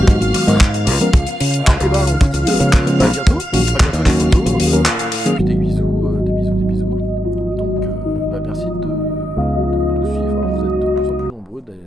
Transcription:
Already playing: tine electric piano D#3 F#3 G#3 B3 F#4, string machine F5 F6
0.07 fingered electric bass G#2, kick, closed hi-hat
0.21 fingered electric bass G#1, closed hi-hat
0.34 open hi-hat
0.47 fingered electric bass G#2, tine electric piano D#3 F#3 G#3 B3 A#4, closed hi-hat
0.60 kick, clap, closed hi-hat
0.74 closed hi-hat
0.87 fingered electric bass C#2, open hi-hat
1.00 tine electric piano F3 G#3 B3 C#4 A#4, closed hi-hat
1.13 fingered electric bass C#2, kick, closed hi-hat
1.27 closed hi-hat
1.40 fingered electric bass C#3, open hi-hat
1.54 closed hi-hat
1.67 fingered electric bass C#2, kick, clap, closed hi-hat
1.80 fingered electric bass C#2, closed hi-hat
1.94 open hi-hat
2.07 closed hi-hat
2.21 fingered electric bass C#3, kick, closed hi-hat
2.33 fingered electric bass C#2, closed hi-hat
2.46 tine electric piano F3 G#3 B3 C#4 G#4, open hi-hat
2.60 fingered electric bass C#3, closed hi-hat
2.73 kick, clap, closed hi-hat
2.86 tine electric piano F3 G#3 B3 C#4 F4, closed hi-hat
3.00 fingered electric bass B1, tine electric piano F3 G#3 B3 C#4 G#4, open hi-hat
3.13 closed hi-hat
3.27 fingered electric bass D#2, kick, closed hi-hat
3.40 closed hi-hat
3.52 fingered electric bass A#1, tine electric piano D#3 F#3 A#3 C#4 F#4, open hi-hat
3.67 closed hi-hat
3.80 fingered electric bass D#2, kick, clap, closed hi-hat
3.93 fingered electric bass D#2, closed hi-hat
4.05 tine electric piano D#3 F#3 A#3 C#4 F#4, kick, clap, open hi-hat
4.20 closed hi-hat
4.32 kick, closed hi-hat
4.46 fingered electric bass A#1, closed hi-hat
4.59 fingered electric bass D#2, open hi-hat
4.72 tine electric piano D#3 F#3 A#3 C#4 A#4, closed hi-hat
4.86 clap, closed hi-hat
4.99 closed hi-hat
5.12 open hi-hat
5.25 tine electric piano D#3 F#3 A#3 C#4 G#4, closed hi-hat
5.38 fingered electric bass G#1, tine electric piano D#3 F#3 G#3 B3 F#4, soft synth lead F#4, string machine D#5 D#6, crash
5.65 open hi-hat
5.79 soft synth lead G#4
6.18 soft synth lead F#4, open hi-hat
6.71 open hi-hat
7.25 soft synth lead F4, open hi-hat
7.51 soft synth lead F#4
7.78 open hi-hat
8.05 soft synth lead D#4
8.30 open hi-hat
8.58 soft synth lead F4
8.84 soft synth lead D#4, open hi-hat
9.36 fingered electric bass C#2, tine electric piano C#3 G#3 B3 F5, open hi-hat
9.57 soft synth lead F#4
9.63 soft synth lead F4
9.89 open hi-hat
10.03 soft synth lead G#4
10.43 soft synth lead F#4, open hi-hat
10.96 open hi-hat

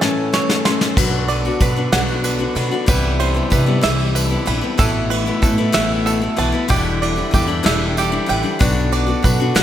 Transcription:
Already playing: harmonium E3 C#4 A4, five-string banjo C#5 E5
0.01 steel-string acoustic guitar A2 E3 A3 C#4 A4, five-string banjo A5, snare
0.33 steel-string acoustic guitar E3 A3 C#4 A4, five-string banjo C#5, snare
0.49 snare
0.65 steel-string acoustic guitar A3 C#4 A4, five-string banjo C6, snare
0.81 snare
0.96 upright bass B1, steel-string acoustic guitar B2 F#3 B3 D4 F#4, harmonium D3 D4 F#4, five-string banjo B4, kick, crash, tambourine
1.28 five-string banjo D5, ride
1.45 steel-string acoustic guitar B3 D4 F#4, tambourine
1.60 upright bass B2, steel-string acoustic guitar F#3 B3 D4 F#4, five-string banjo B4, kick, ride, tambourine
1.76 steel-string acoustic guitar B3 D4 F#4
1.92 upright bass B1, steel-string acoustic guitar B2 F#3 B3 D4 F#4, five-string banjo F#5, snare, ride, tambourine
2.08 tambourine
2.24 five-string banjo B4, ride, tambourine
2.39 steel-string acoustic guitar B3 D4 F#4
2.55 upright bass B2, steel-string acoustic guitar F#3 B3 D4 F#4, five-string banjo B5, ride, tambourine
2.71 steel-string acoustic guitar B3 D4 F#4
2.86 upright bass C2, steel-string acoustic guitar C3 E3 G3 B3 E4, harmonium C3 E4, five-string banjo B4, kick, ride, tambourine
3.20 five-string banjo C5, ride
3.34 steel-string acoustic guitar G3 B3 E4, tambourine
3.50 upright bass C3, steel-string acoustic guitar E3 G3 B3 E4, five-string banjo B4, kick, ride, tambourine
3.66 steel-string acoustic guitar G3 B3 E4
3.81 upright bass C2, steel-string acoustic guitar C3 E3 G3 E4, five-string banjo E5, snare, ride, tambourine
4.00 tambourine
4.15 five-string banjo B4, ride, tambourine
4.30 steel-string acoustic guitar G3 B3 E4
4.46 upright bass A#1, steel-string acoustic guitar E3 G3 B3 E4, five-string banjo B5, ride, tambourine
4.61 steel-string acoustic guitar G3 B3 E4
4.78 upright bass A1, steel-string acoustic guitar A2 E3 A3 B3 E4, harmonium B2 A3 E4, five-string banjo A4, kick, ride, tambourine
5.10 five-string banjo B4, ride
5.26 steel-string acoustic guitar A3 B3 E4, tambourine
5.42 upright bass A2, steel-string acoustic guitar E3 A3 B3 E4, five-string banjo A4, kick, ride, tambourine
5.58 steel-string acoustic guitar A3 B3 E4
5.72 upright bass A1, steel-string acoustic guitar A2 E3 A3 B3 E4, five-string banjo E5, snare, ride, tambourine
5.92 tambourine
6.06 five-string banjo A4, ride, tambourine
6.22 steel-string acoustic guitar A3 B3 E4
6.36 upright bass B1, steel-string acoustic guitar E3 A3 B3 E4, five-string banjo A5, ride, tambourine
6.52 steel-string acoustic guitar A3 B3 E4
6.68 upright bass E1, steel-string acoustic guitar E2 B2 E3 G3 D4 E4, harmonium D3 G3, five-string banjo G4, kick, ride, tambourine
7.02 five-string banjo D5, ride
7.16 steel-string acoustic guitar E3 G3 D4 E4, tambourine
7.31 upright bass E2, steel-string acoustic guitar E3 G3 D4 E4, five-string banjo G4, kick, ride, tambourine
7.48 steel-string acoustic guitar E3 G3 D4 E4
7.63 upright bass E1, steel-string acoustic guitar E2 B2 E3 G3 D4 E4, five-string banjo E5, snare, ride, tambourine
7.97 five-string banjo G4, ride, tambourine
8.12 steel-string acoustic guitar E3 G3 D4 E4
8.26 upright bass A1, steel-string acoustic guitar E3 G3 D4 E4, five-string banjo G5, ride, tambourine
8.43 steel-string acoustic guitar E3 G3 D4 E4, tambourine
8.59 upright bass B1, steel-string acoustic guitar B2 F#3 B3 D4 F#4, harmonium D3 D4 F#4, five-string banjo B4, kick, ride, tambourine
8.92 five-string banjo D5, ride
9.07 steel-string acoustic guitar B3 D4 F#4, tambourine
9.22 upright bass B2, steel-string acoustic guitar F#3 B3 D4 F#4, five-string banjo B4, kick, ride, tambourine
9.40 steel-string acoustic guitar B3 D4 F#4
9.55 upright bass B1, steel-string acoustic guitar B2 F#3 B3 D4 F#4, five-string banjo F#5, snare, ride, tambourine

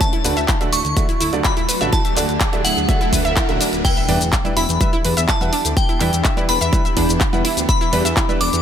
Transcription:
Already playing: ambient pad A3, riser
0.00 ambient pad F#3 D4, synth arpeggio sound E5, synth bell A5, kick, closed hi-hat, shaker
0.13 synth arpeggio sound E4, closed hi-hat, shaker
0.24 detuned saw bass D2, felt piano D3 A3 D4 F#4 D5, synth arpeggio sound B4, open hi-hat, shaker
0.37 detuned saw bass D2, synth arpeggio sound E5, closed hi-hat, shaker
0.48 synth arpeggio sound E4, kick, clap, closed hi-hat, shaker
0.61 felt piano D3 A3 D4 F#4 D5, synth arpeggio sound E5, closed hi-hat, shaker
0.73 detuned saw bass D1, synth arpeggio sound D4, synth bell C#6, open hi-hat, shaker
0.85 detuned saw bass D2, closed hi-hat, shaker
0.96 felt piano D3 A3 D4 F#4 E5, kick, closed hi-hat, shaker
1.09 synth arpeggio sound E4, closed hi-hat, shaker
1.20 detuned saw bass D2, synth arpeggio sound E4, open hi-hat, shaker
1.33 detuned saw bass D2, felt piano D3 A3 D4 F#4 D5, closed hi-hat, shaker
1.44 synth arpeggio sound E5, synth bell B5, kick, clap, closed hi-hat, shaker
1.57 detuned saw bass D2, synth arpeggio sound E4, closed hi-hat, shaker
1.69 synth arpeggio sound B4, open hi-hat, shaker
1.81 detuned saw bass A1, felt piano D3 A3 D4 F#4 D5, synth arpeggio sound E5, closed hi-hat, shaker
1.93 synth arpeggio sound E4, synth bell A5, kick, closed hi-hat, shaker
2.05 synth arpeggio sound E5, closed hi-hat, shaker
2.16 detuned saw bass D2, felt piano D3 A3 D4 F#4 D5, synth arpeggio sound D4, clap, open hi-hat, shaker
2.29 detuned saw bass D2, closed hi-hat, shaker
2.40 kick, clap, closed hi-hat, shaker
2.53 felt piano D3 A3 D4 F#4 D5, synth arpeggio sound E4, closed hi-hat, shaker
2.64 detuned saw bass D1, synth arpeggio sound E4, synth bell F#5, open hi-hat, shaker
2.77 detuned saw bass D2, closed hi-hat, shaker
2.88 felt piano D3 A3 D4 F#4 E5, synth arpeggio sound E5, kick, closed hi-hat, swell, shaker
3.01 synth arpeggio sound E4, closed hi-hat, shaker
3.13 detuned saw bass D2, synth arpeggio sound B4, kick, open hi-hat, shaker
3.25 detuned saw bass D2, synth arpeggio sound E5, closed hi-hat, shaker
3.36 synth arpeggio sound E4, kick, clap, closed hi-hat, shaker
3.49 detuned saw bass A1, felt piano D3 A3 D4 F#4 F#5, synth arpeggio sound E5, closed hi-hat, shaker
3.61 synth arpeggio sound D4, open hi-hat, shaker
3.73 detuned saw bass D1, closed hi-hat, shaker
3.85 ambient pad E3 B3 D4 E4 G4, synth arpeggio sound E4 E5, synth bell G5, kick, closed hi-hat, crash, impact, shaker
3.97 synth arpeggio sound E5 E6, closed hi-hat, shaker
4.08 detuned saw bass E2, felt piano G3 E4 B4 D5, synth arpeggio sound D4 D5, open hi-hat
4.21 detuned saw bass E2, closed hi-hat, shaker
4.33 kick, clap, closed hi-hat, shaker
4.45 felt piano G3 E4 B4 D5, synth arpeggio sound E4 E5, closed hi-hat, shaker
4.57 detuned saw bass E1, synth arpeggio sound E4 E5, synth bell B5, open hi-hat
4.69 detuned saw bass E2, closed hi-hat, shaker
4.81 felt piano G3 E4 B4 E5, synth arpeggio sound E5 E6, kick, closed hi-hat, shaker
4.93 synth arpeggio sound E4 E5, closed hi-hat, shaker
5.05 detuned saw bass E2, synth arpeggio sound B4 B5, open hi-hat
5.17 detuned saw bass E2, synth arpeggio sound E5 E6, closed hi-hat, shaker
5.28 synth arpeggio sound E4 E5, synth bell A5, kick, clap, closed hi-hat, shaker
5.41 detuned saw bass E2, felt piano G3 E4 B4 F#5, synth arpeggio sound E5 E6, closed hi-hat, shaker
5.53 synth arpeggio sound D4 D5, open hi-hat
5.65 detuned saw bass D2, closed hi-hat, shaker
5.77 synth bell G5, kick, closed hi-hat, shaker
5.89 synth arpeggio sound E4 E5, closed hi-hat, shaker
6.00 detuned saw bass E2, felt piano G3 E4 B4 D5, synth arpeggio sound E4 E5, clap, open hi-hat
6.13 detuned saw bass E2, closed hi-hat, shaker
6.24 synth arpeggio sound E5 E6, kick, clap, closed hi-hat, shaker
6.37 felt piano G3 E4 B4 D5, synth arpeggio sound E4 E5, closed hi-hat, shaker
6.49 detuned saw bass E1, synth arpeggio sound B4 B5, synth bell B5, open hi-hat
6.61 detuned saw bass E2, synth arpeggio sound E5 E6, closed hi-hat, shaker
6.72 felt piano G3 E4 B4 E5, synth arpeggio sound E4 E5, kick, closed hi-hat, shaker
6.85 synth arpeggio sound E5 E6, closed hi-hat, shaker
6.97 detuned saw bass E2, synth arpeggio sound D4 D5, kick, open hi-hat
7.09 detuned saw bass E2, closed hi-hat, shaker
7.21 kick, clap, closed hi-hat, shaker
7.33 detuned saw bass E2, felt piano G3 E4 B4 F#5, synth arpeggio sound E4 E5, closed hi-hat, shaker
7.45 synth arpeggio sound E4 E5, open hi-hat
7.57 detuned saw bass D2, closed hi-hat, shaker
7.69 ambient pad E4, synth arpeggio sound E5 E6, synth bell B5, kick, closed hi-hat, shaker
7.81 synth arpeggio sound E4 E5, closed hi-hat, shaker
7.93 detuned saw bass E2, felt piano G3 E4 B4 D5, synth arpeggio sound B4 B5, open hi-hat
8.05 detuned saw bass E2, synth arpeggio sound E5 E6, closed hi-hat, shaker
8.17 synth arpeggio sound E4 E5, kick, clap, closed hi-hat, shaker
8.29 felt piano G3 E4 B4 D5, synth arpeggio sound E5 E6, closed hi-hat, shaker
8.41 detuned saw bass E1, synth arpeggio sound D4 D5, synth bell D6, open hi-hat
8.53 detuned saw bass E2, closed hi-hat, shaker

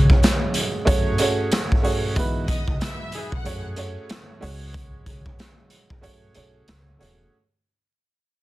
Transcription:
Already playing: upright piano G#3 C#4 F#4 G#4 C#5
0.10 kick
0.23 cross-stick, snare, closed hi-hat, sleigh bells
0.54 closed hi-hat, sleigh bells
0.85 upright bass F#2, upright piano A3 C#4 F#4 G#4 C#5, kick, closed hi-hat, sleigh bells
1.18 upright piano A3 C#4 F#4 G#4 C#5, closed hi-hat, sleigh bells
1.52 cross-stick, snare, closed hi-hat, sleigh bells
1.72 kick
1.82 upright piano A3 C#4 F#4 G#4 C#5, sleigh bells
1.86 open hi-hat
2.16 upright bass E2, upright piano G#3 D#4 E4 F#4 B4, kick, closed hi-hat, sleigh bells
2.47 violin section D#5 D#6, kick, closed hi-hat, sleigh bells
2.68 upright bass C#2, kick
2.81 violin section E5 E6, cross-stick, snare, closed hi-hat, sleigh bells
3.12 saxophone section E3 D#4 G#4, closed hi-hat, sleigh bells
3.31 upright bass B1, violin section F#5 F#6, kick
3.44 upright bass F#2, upright piano A3 C#4 F#4 G#4 C#5, closed hi-hat, sleigh bells
3.76 upright piano A3 C#4 F#4 G#4 C#5, closed hi-hat, sleigh bells
4.09 cross-stick, snare, closed hi-hat, sleigh bells
4.41 upright bass C#2, upright piano G#3 C#4 F#4 G#4 C#5, open hi-hat, sleigh bells
4.74 kick, closed hi-hat, sleigh bells
5.06 upright bass C#2, kick, closed hi-hat, sleigh bells
5.26 kick
5.39 cross-stick, snare, closed hi-hat, sleigh bells
5.70 closed hi-hat, sleigh bells
5.90 kick
6.01 upright bass F#2, upright piano A3 C#4 F#4 G#4 C#5, closed hi-hat, sleigh bells
6.35 upright bass B1, upright piano A3 C#4 F#4 G#4 C#5, closed hi-hat, sleigh bells
6.68 upright bass C#2, cross-stick, snare, closed hi-hat, sleigh bells
6.98 upright bass E1, upright piano A3 C#4 F#4 G#4 C#5, sleigh bells
7.02 closed hi-hat

